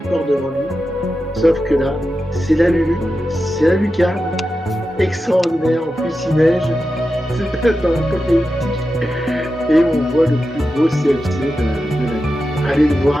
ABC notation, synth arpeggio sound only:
X:1
M:4/4
L:1/16
Q:1/4=91
K:F#m
V:1 name="Synth arpeggio sound" clef=bass
F,, z F,,2 F,,2 F,2 A,, z F,, z F,,2 F,,2 | F,2 A,, z F,, z F,,2 F,,2 F,2 A,, z F,, z | B,,2 B,,2 B,2 ^D, z B,, z B,,2 B,,2 B,2 | ^D, z B,, z B,,2 B,,2 B,2 B, z B, z B,, z |
D,,2 D,2 F,, z D,, z D, z D,,2 D,2 F,, z |]